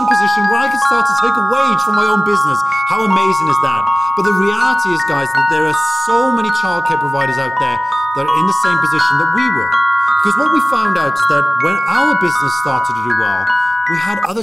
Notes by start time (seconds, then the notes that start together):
Already playing: B5 D#6
0.08 G#5 G#6
0.44 G#6
0.82 C#6 F6
1.18 D#6
1.56 C#6 D#6
1.94 F6
2.33 C#6
2.72 C#7
3.10 A#5 C#6
3.49 C#6 D#6
3.87 A#5 C#6
4.25 F#6
4.61 A#5 F#6
5.00 A#6
5.35 A#5 F#6
5.74 D#6
6.09 A#5 D#6
6.49 F#6
6.85 A#5
7.21 A#6
7.57 B5
7.92 D#6
8.28 B5 C#6
8.64 F6 G#6
8.99 B5 F#6
9.38 B6
9.72 C#6 F6
10.08 D#6 F6
10.46 C#6
10.85 G#6
11.19 C#6 F6
11.60 C#7
11.95 B5 F#6
12.35 D#6
12.74 B5
13.10 F#6 G#6
13.47 B5 F#6
13.87 B6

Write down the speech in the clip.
in a position where I could start to take a wage from my own business. How amazing is that? But the reality is, guys, that there are so many childcare providers out there that are in the same position that we were. Because what we found out is that when our business started to do well, we had other